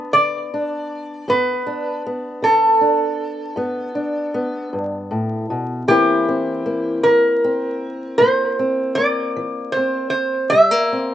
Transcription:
Already playing: B3 D4 D5
0.13 D3 D5
0.54 D4
1.28 G2 B3 B4
1.67 D4
2.06 B3
2.42 D3 A4
2.81 D4
3.56 G2 B3
3.95 D4
4.34 B3
4.73 G2
5.11 A2
5.50 B2
5.88 C3 E3 A#3 C4 E4 G4
6.29 C4
6.66 A#3
7.03 E3 A#4
7.44 C4
8.18 C3 A#3 C5
8.59 C4
8.95 A#3 D5
9.36 E3
9.72 C5
9.77 C4
10.10 C5
10.50 C3 G3 E5
10.71 A#3
10.93 C4

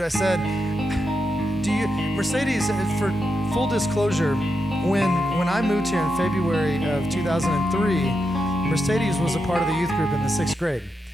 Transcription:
0.14 G#2 G#4
0.44 D#3
0.79 C4
1.07 D#4
1.39 G#2
1.68 C4
1.98 D#3
2.30 C4
2.59 G#2 G#4
2.90 D#3
3.22 C4
3.52 D#4
3.81 G#2
4.11 C4
4.41 D#3
4.71 C4
5.01 C#3 F4
5.31 F3
5.63 C4
5.94 C#4
6.23 G#2
6.53 C4
6.82 D#3
7.13 F3
7.43 F#2 F4
7.74 F#3
8.04 A#3
8.35 C#4
8.65 C#3
8.95 A#3
9.27 F#3
9.56 A#3 G#4
9.71 A#4
9.89 G#2 G#4
10.21 C4
10.49 D#3

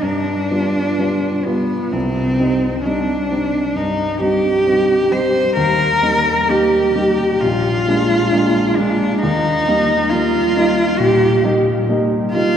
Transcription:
0.02 G2 D4
0.51 G3 B3 F4
0.98 G3 B3 F4
1.45 G3 B3 F4
1.93 C2 C4
2.39 G3 C4 D#4
2.84 G3 C4 D4 D#4
3.31 G3 C4 D#4
3.75 G2 D#4
4.21 G3 C4 D#4 G4
4.67 G3 C4 D#4
5.12 G3 C4 D#4 C5
5.57 D#2 A#4
6.02 G3 A#3 D#4
6.48 G3 A#3 D#4 G4
6.95 G3 A#3 D#4
7.41 A#1 F4
7.88 G#3 A#3 D4
8.32 G#3 A#3 D4
8.76 G#3 A#3 D4
9.22 D#2 D#4
9.68 G3 A#3 D#4
10.10 G3 A#3 D#4 F4
10.56 G3 A#3 D#4
10.99 A#2 G4
11.44 G3 A#3 D#4
11.89 G3 A#3 D#4
12.31 G3 A#3 F4
12.36 D#4

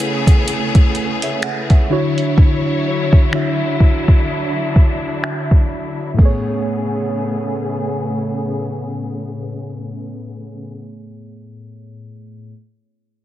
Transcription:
Already playing: C#3 A3 B3 E4 G#4 B4 C#5
0.00 closed hi-hat
0.27 kick, closed hi-hat
0.48 closed hi-hat
0.75 kick, closed hi-hat
0.95 closed hi-hat
1.22 C#5 E5, closed hi-hat
1.42 F#5, finger snap, closed hi-hat
1.70 C#5 E5, kick, closed hi-hat
1.89 D3 F#3 D4 E4 F#4 C#5
2.18 closed hi-hat
2.38 kick
3.13 kick
3.32 D3 D4 E4 F#4 E5, finger snap
3.80 D4, kick
4.08 kick
4.76 kick
5.24 finger snap
5.51 kick
6.14 A2 A3
6.18 C#3 A3 B3 G#4, kick, crash
6.25 C#5

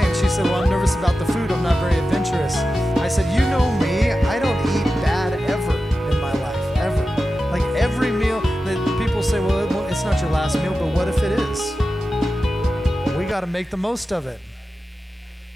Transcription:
0.02 G#1 G#2 D#3 F#3 B3 D#4 F#4 G#4 B4, kick, hi-hat pedal, open hi-hat
0.23 G#1 F#3 B3 D#4 G#4, kick, hi-hat pedal, open hi-hat
0.44 F#3 B3 D#4 G#4 B4, snare, hi-hat pedal, open hi-hat
0.65 A#1 F#3 B3 D#4 G#4 A#5, kick, hi-hat pedal, open hi-hat
0.86 G#2 D#3 F#3 B3 D#4 G#4, kick, hi-hat pedal, open hi-hat
1.07 G#1 F#3 B3 D#4 G#4, kick, snare, hi-hat pedal, open hi-hat
1.27 G#1 F#3 B3 D#4 G#4, snare, hi-hat pedal, open hi-hat
1.48 B1 F#3 B3 D#4 F#4 G#4, hi-hat pedal, open hi-hat
1.70 F#1 F#3 C#4 E4 A#4, kick, hi-hat pedal, open hi-hat
1.90 C#4 E4 F#4 A#4, kick, hi-hat pedal, open hi-hat
2.12 A#1 F#3 C#4 E4 A#4 F#5, snare, hi-hat pedal, open hi-hat
2.33 F#1 C#4 E4 A#4, hi-hat pedal, open hi-hat
2.54 C#2 F#3 C#4 E4 G#4 A#4 E5, hi-hat pedal, open hi-hat
2.75 A#1 C#4 E4 F#4 A#4, snare, hi-hat pedal, open hi-hat
2.96 F#3 C#4 E4 A#4 E5, snare, hi-hat pedal, open hi-hat
3.17 E1 C#4 E4 A#4, kick, hi-hat pedal, open hi-hat
3.38 F#1 F#3 C#4 E4 F#4 A#4 F#5, kick, hi-hat pedal, open hi-hat
3.59 F#1 C#4 E4 G#4 A#4, kick, hi-hat pedal, open hi-hat
3.80 F#3 C#4 E4 A#4 B4 C#5, snare, hi-hat pedal, open hi-hat
4.01 G#1 C#4 E4 A#4, kick, hi-hat pedal, open hi-hat
4.22 F#3 C#4 E4 A#4, kick, snare
4.43 F#1 C#4 E4 G#4 A#4, snare
4.64 F#1 F#3 C#4 E4 A#4, snare
4.75 snare
4.85 A#1 C#4 E4 F#4 A#4, snare
4.96 snare
5.05 G#1 G#2 D#3 F#3 B3 D#4 F#4 G#4, kick, closed hi-hat
5.27 F#3 B3 D#4 G#4, closed hi-hat
5.38 B1 G#4
5.48 A#1 G#2 D#3 F#3 B3 D#4 G#4, snare, closed hi-hat
5.70 G#1 F#3 B3 D#4 G#4 B4, kick, closed hi-hat
5.89 F#3 B3 D#4 G#4 B4, kick, closed hi-hat
6.11 F#1 F#3 B3 D#4 G#4, kick, snare, closed hi-hat
6.31 G#2 D#3 F#3 B3 D#4 G#4 C#5, snare, closed hi-hat
6.53 F#1 F#3 B3 D#4 G#4 A#4, open hi-hat
6.73 G#1 G#2 D#3 F#3 B3 D#4 F#4 G#4 D#5, kick, closed hi-hat
6.96 F#3 B3 D#4 G#4, kick, closed hi-hat
7.07 G#1 G#4
7.16 G#1 G#2 D#3 F#3 B3 D#4 G#4 C#5, snare, closed hi-hat
7.38 C#2 F#3 B3 D#4 G#4 B4, closed hi-hat
7.57 F#3 B3 D#4 B4, kick, closed hi-hat
7.62 G#4
7.81 B1 F#3 B3 D#4 G#4, kick, snare, closed hi-hat
8.00 G#2 D#3 F#3 B3 D#4 G#4, snare, closed hi-hat
8.23 F#3 B3 D#4 F#4 G#4, kick, open hi-hat
8.41 F#1 F#3 C#4 E4 F#4, kick, closed hi-hat
8.45 E4 A#4
8.64 C#4 E4 A#4, closed hi-hat
8.76 B1 F#4
8.86 A#1 F#3 C#4 E4 F#4 A#4, snare, closed hi-hat
9.04 G#1 E4 A#4, kick, closed hi-hat
9.08 C#4
9.27 F#3 C#4 E4 A#4, kick, closed hi-hat
9.49 F#1 C#4 E4 G#4, kick, closed hi-hat
9.67 F#3 C#4 E4 C#5, snare, closed hi-hat
9.72 A#4
9.89 B1 C#4 E4 A#4 D#5, open hi-hat
10.10 C#2 C#3 G#3 C#4 D#4 F#4 G#4, kick, closed hi-hat
10.32 C#4 D#4 G#4, kick, closed hi-hat
10.44 C#2 G#4
10.51 C#2 C#3 G#3 G#4 C#5, snare, closed hi-hat
10.55 C#4 D#4 G#4
10.75 D#2 C#4 D#4 F#4 G#4, closed hi-hat
10.93 B4, kick, closed hi-hat
10.98 G#3 C#4 D#4 G#4
11.16 C#2 D#4 G#4, kick, closed hi-hat
11.21 C#4
11.35 C#3 F#4 G#4, snare, closed hi-hat
11.39 G#3 C#4 D#4 G#4
11.59 C#4 D#4 G#4, open hi-hat
11.78 G#1 G#2 D#3 F#3 B3 D#4 F#4 G#4, kick, closed hi-hat
12.01 F#3 B3 D#4 G#4, closed hi-hat
12.12 B1 G#4
12.21 A#1 G#2 D#3 F#3 B3 D#4 G#4, snare, closed hi-hat
12.43 G#1 F#3 B3 D#4 G#4 B4, kick, closed hi-hat
12.62 F#3 B3 D#4 B4, kick, closed hi-hat
12.66 G#4
12.85 F#1 F#3 B3 D#4 G#4, kick, closed hi-hat
13.04 G#2 D#3 F#3 B3 D#4 G#4 C#5, snare, closed hi-hat
13.27 D#4 G#4, open hi-hat

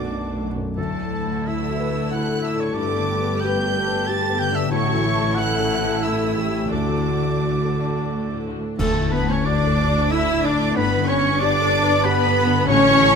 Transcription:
Already playing: B1 F#2 B2 A3 D4 F#4 A4 D5 D6
0.10 D4
0.33 A3
0.44 F#3
0.56 F#2
0.76 D2 D3 A3 E4 A4 A5
0.94 D4
1.02 A2
1.12 A3 E4
1.25 A3
1.29 F#4
1.45 E4 A4 E5 E6
1.63 D4
1.69 F#4
1.77 A3 F#4 B4
1.90 A4
1.95 D4
2.10 E4 A4 F#5 F#6
2.27 F#4
2.33 A3
2.42 D4 E4 E5 E6
2.55 A2 D4
2.60 C#5 C#6
2.73 G1 G2 B3 B4 D5 D6
2.77 G2 G4
2.89 D4
2.99 D3
3.09 B3 G4
3.21 B3
3.25 A4
3.40 G4 G5
3.44 G4 B4 G6
3.59 D4
3.66 A4
3.75 B3 A4
3.87 D4 B4
4.06 G4 A5 A6
4.22 A4
4.30 B3
4.38 D3 G4 G5 G6
4.50 D3 D4
4.55 E5 E6
4.70 A1 A2 A3 E4 F#4 A4 C#5 C#6
4.87 C#4
4.94 E3
5.04 A3 E4
5.15 A3
5.21 A4
5.35 E4 A4 F#5 F#6
5.54 C#4
5.59 A4
5.71 A3 A4
5.81 E4
5.87 C#4
6.02 A3 E4 A4 E5 E6
6.21 A4
6.27 E3
6.37 E3 E4 G4
6.51 A3
6.55 C#4
6.70 D2 D3 A3 D4 F#4 D5 D6
6.88 D4
6.96 A2
7.07 A3 F#4
7.19 A3
7.25 D4
7.41 A3 F#4
7.62 D4 A4
7.75 A4
7.79 F#4
7.87 F#4
7.95 D4
8.10 A3 F#4
8.30 A2 D4
8.48 F#4
8.57 A3
8.64 D4
8.78 D2 D3 A3 A4 A5, concert bass drum, crash
9.01 A2
9.12 A3 B3 B4 B5
9.23 A3
9.28 C#4 C#5 C#6
9.45 D4 F#4 D5 D6
9.67 A4
9.79 A4
9.88 F#4
10.11 A3 E4 F#4 E5 E6
10.33 A2
10.42 D4 E4 D5 D6
10.54 A3
10.75 G1 G2 B3 B4 B5
10.98 D3
11.07 B3 C#4 C#5 C#6
11.19 B3
11.39 D4 G4 D5 D6
11.62 A4
11.73 A4
11.83 B4
12.04 B3 G4 B4 B5
12.26 B3
12.38 D3
12.47 D3
12.68 A1 A2 C#4 C#5 C#6
12.90 E3
13.01 A3

